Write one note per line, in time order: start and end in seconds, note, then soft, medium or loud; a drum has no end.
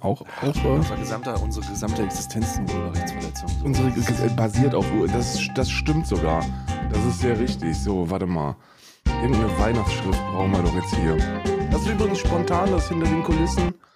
0.54 0.90 C2 medium
0.54 0.72 D#3 medium
0.54 0.72 A#3 medium
0.54 0.73 C4 medium
0.54 0.73 G4 medium
0.54 shekere medium
0.82 0.96 D#3 soft
0.82 0.97 A#3 medium
0.82 0.97 C4 medium
0.82 0.95 G4 medium
0.82 low agogo soft
0.82 shekere medium
0.96 1.19 C3 medium
0.96 1.13 A#3 soft
0.96 1.12 C4 soft
0.96 1.12 G4 soft
0.96 shekere soft
1.09 shekere medium
1.23 low agogo medium
1.36 1.70 C2 medium
1.36 shekere medium
1.62 low agogo soft
1.62 shekere medium
1.76 2.09 C2 medium
1.88 2.03 D#3 medium
1.88 2.03 A#3 medium
1.88 2.03 C4 medium
1.88 2.01 G4 medium
1.88 shekere medium
2.02 2.19 A#3 soft
2.02 2.18 C4 soft
2.02 2.18 G4 soft
2.02 low agogo medium
2.15 2.37 C2 medium
2.15 shekere medium
2.41 2.58 A#3 medium
2.41 2.59 C4 medium
2.41 2.59 G4 medium
2.41 muted clean electric guitar stroke soft
2.41 low agogo medium
2.41 shekere loud
2.55 2.66 C3 medium
2.68 3.09 F2 medium
2.68 2.85 G#3 medium
2.68 2.85 C4 medium
2.68 2.85 G4 medium
2.68 muted clean electric guitar stroke medium
2.68 shekere medium
2.94 3.08 F3 medium
2.94 3.09 G#3 medium
2.94 3.08 C4 medium
2.94 3.07 G4 medium
2.94 low agogo soft
2.94 shekere medium
3.08 3.42 C2 medium
3.08 3.25 G#3 soft
3.08 3.24 C4 soft
3.08 3.24 G4 soft
3.08 shekere soft
3.21 shekere medium
3.36 low agogo soft
3.48 3.60 C2 medium
3.48 shekere medium
3.74 3.86 G2 medium
3.74 3.91 B3 medium
3.74 3.91 D4 medium
3.74 3.92 G4 medium
3.74 low agogo medium
3.74 shekere medium
3.89 3.99 G2 medium
4.01 4.15 D4 medium
4.01 4.13 G4 medium
4.01 shekere medium
4.14 4.38 B2 medium
4.14 4.31 D4 soft
4.14 4.30 G4 medium
4.14 low agogo medium
4.28 shekere medium
4.54 4.66 B2 medium
4.54 4.71 B3 medium
4.54 4.71 D4 medium
4.54 4.72 G4 medium
4.54 low agogo medium
4.54 shekere medium
4.81 5.16 C2 loud
4.81 4.98 D#3 medium
4.81 4.98 A#3 medium
4.81 4.99 C4 medium
4.81 4.99 G4 medium
4.81 muted conga soft
4.81 shekere soft
5.07 5.22 D#3 medium
5.07 5.23 A#3 medium
5.07 5.23 C4 medium
5.07 5.21 G4 medium
5.07 high conga medium
5.07 low agogo medium
5.07 shekere medium
5.22 5.44 C3 medium
5.22 5.39 A#3 soft
5.22 5.38 C4 soft
5.22 5.37 G4 soft
5.22 shekere soft
5.35 muted conga soft
5.35 high conga medium
5.35 shekere medium
5.49 low agogo medium
5.61 5.96 C2 medium
5.61 shekere medium
5.88 muted conga soft
5.88 low agogo medium
5.88 shekere medium
6.02 6.35 C2 medium
6.14 6.29 D#3 medium
6.14 6.29 A#3 medium
6.14 6.29 C4 medium
6.14 6.28 G4 medium
6.14 muted conga soft
6.14 shekere medium
6.29 6.45 A#3 soft
6.29 6.45 C4 soft
6.29 6.44 G4 soft
6.29 low agogo medium
6.40 6.64 C2 medium
6.40 high conga medium
6.40 shekere medium
6.68 6.84 D#3 medium
6.68 6.85 A#3 medium
6.68 6.85 C4 medium
6.68 6.85 G4 medium
6.68 low agogo soft
6.68 shekere medium
6.82 6.93 C2 medium
6.94 7.36 F2 medium
6.94 7.11 F3 medium
6.94 7.11 C4 medium
6.94 7.12 G4 medium
6.94 muted clean electric guitar stroke medium
6.94 muted conga soft
6.94 shekere medium
7.19 7.34 F3 medium
7.19 7.35 G#3 medium
7.19 7.34 C4 medium
7.19 7.33 G4 medium
7.19 low conga medium
7.19 low agogo soft
7.19 shekere medium
7.34 7.68 C2 medium
7.34 7.51 G#3 soft
7.34 7.50 C4 soft
7.34 muted clean electric guitar stroke medium
7.34 shekere soft
7.47 muted conga soft
7.47 high conga medium
7.47 shekere medium
7.62 low agogo soft
7.73 7.86 C2 medium
7.73 high conga medium
7.73 shekere medium
7.88 shekere soft
9.06 9.41 C2 medium
9.06 9.24 D#3 medium
9.06 9.24 A#3 medium
9.06 9.24 C4 medium
9.06 9.24 G4 medium
9.06 9.32 A#4 medium
9.06 kick medium
9.06 muted conga soft
9.06 shekere medium
9.33 9.48 D#3 medium
9.33 9.48 A#3 medium
9.33 9.47 C4 medium
9.33 9.46 G4 medium
9.33 9.47 D5 medium
9.33 snare medium
9.33 low agogo medium
9.33 shekere medium
9.47 9.80 D#2 medium
9.47 9.63 A#3 soft
9.47 9.63 C4 soft
9.47 9.62 G4 medium
9.47 9.60 C5 medium
9.47 shekere soft
9.59 9.73 A#4 medium
9.59 kick medium
9.59 high conga loud
9.59 shekere medium
9.73 9.86 C5 medium
9.73 snare medium
9.73 low agogo medium
9.86 10.09 A#2 medium
9.86 10.03 D#3 medium
9.86 10.04 A#3 medium
9.86 10.04 C4 medium
9.86 10.04 G4 medium
9.86 10.12 A#4 medium
9.86 shekere loud
10.00 snare soft
10.00 shekere soft
10.12 10.47 G2 medium
10.12 10.38 C5 medium
10.12 kick medium
10.12 snare medium
10.12 muted conga soft
10.12 low agogo medium
10.12 shekere medium
10.40 10.56 D#3 medium
10.40 10.57 A#3 medium
10.40 10.57 C4 medium
10.40 10.57 G4 medium
10.40 10.65 C5 medium
10.40 muted conga soft
10.40 high conga medium
10.53 10.87 G2 medium
10.53 snare medium
10.53 low agogo medium
10.53 shekere soft
10.66 10.91 A#4 medium
10.66 kick medium
10.66 high conga medium
10.66 shekere medium
10.92 11.05 C2 medium
10.92 11.09 D#3 medium
10.92 11.09 A#3 medium
10.92 11.10 C4 medium
10.92 11.06 A#4 medium
10.92 muted clean electric guitar stroke medium
10.92 snare medium
10.92 muted conga soft
10.92 low agogo medium
10.92 shekere medium
11.07 11.17 G4 medium
11.07 shekere soft
11.19 11.53 F2 medium
11.19 11.35 F3 medium
11.19 11.36 G#3 medium
11.19 11.36 C4 medium
11.19 11.36 G4 medium
11.19 muted clean electric guitar stroke medium
11.19 kick medium
11.19 muted conga soft
11.19 shekere medium
11.34 11.45 F4 medium
11.44 11.59 F3 medium
11.44 11.59 G#3 medium
11.44 11.58 C4 medium
11.44 11.59 G4 medium
11.44 11.57 G4 medium
11.44 snare medium
11.44 low agogo medium
11.44 shekere medium
11.58 11.93 D2 medium
11.58 11.75 G#3 soft
11.58 11.75 C4 soft
11.58 11.74 G4 medium
11.58 shekere soft
11.72 11.85 A#4 medium
11.72 kick medium
11.72 high conga loud
11.72 shekere medium
11.86 11.98 G#4 medium
11.86 snare medium
11.86 low agogo medium
11.97 12.10 D3 medium
11.97 12.14 F3 medium
11.97 12.15 G#3 medium
11.97 12.15 C4 medium
11.97 12.12 G4 medium
11.97 12.15 G4 medium
11.97 low conga medium
11.97 shekere loud
12.13 12.38 B4 medium
12.13 shekere soft
12.24 12.47 G2 medium
12.24 12.41 B3 medium
12.24 12.41 D4 medium
12.24 12.42 G4 medium
12.24 kick medium
12.24 snare medium
12.24 muted conga soft
12.24 high conga medium
12.24 low agogo medium
12.24 shekere medium
12.39 12.51 G4 medium
12.51 12.68 B3 medium
12.51 12.68 D4 medium
12.51 12.69 G4 medium
12.51 12.77 B4 medium
12.51 muted conga soft
12.51 shekere medium
12.65 12.99 F2 medium
12.65 snare medium
12.65 low agogo medium
12.65 shekere soft
12.78 12.91 D5 medium
12.78 kick medium
12.78 shekere medium
12.92 13.04 C5 medium
13.04 13.16 G3 loud
13.04 13.21 B3 medium
13.04 13.21 D4 medium
13.04 13.22 G4 medium
13.04 13.30 B4 medium
13.04 muted conga soft
13.04 high conga medium
13.04 low agogo medium
13.04 shekere medium
13.31 13.65 C2 medium
13.31 13.47 D#3 medium
13.31 13.48 C4 medium
13.31 13.48 G4 medium
13.31 13.56 A#4 medium
13.31 muted clean electric guitar stroke medium
13.31 kick medium
13.31 snare soft
13.31 muted conga soft
13.31 shekere medium
13.57 13.69 D#3 medium
13.57 13.69 A#3 medium
13.57 13.69 C4 medium
13.57 13.69 G4 medium
13.57 13.69 D5 medium
13.57 snare medium
13.57 low agogo medium
13.57 shekere medium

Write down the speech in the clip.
Auch, auch äh, Unser gesamter, unsere gesamte Existenz ist eine Urheberrechtsverletzung. So. unsere Das ist- basiert auf das ist, das stimmt sogar. Das ist sehr richtig. So, warte mal. Irgendeine Weihnachtsschrift brauchen wir doch jetzt hier. Das ist übrigens spontan, das ist hinter den Kulissen.